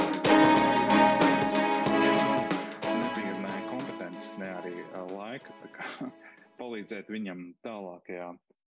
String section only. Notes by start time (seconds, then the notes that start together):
0.25 E3 G#3 C#4 D#4
0.88 E3 G#3 C#4 D#4
1.21 E3 G#3 C#4 D#4
1.51 E3 G#3 C#4 D#4
1.85 G#3 A3 C#4 E4
2.82 G#3 A3 C#4 E4
3.47 G#3 A3 C#4 E4
3.80 G#3 A3 C#4 E4
4.12 G#3 A3 C#4 E4
4.43 G#3 A3 C#4 E4
5.41 G#3 A3 C#4 E4
6.06 G#3 A3 C#4 E4
6.38 G#3 A3 C#4 E4
6.70 G#3 A3 C#4 E4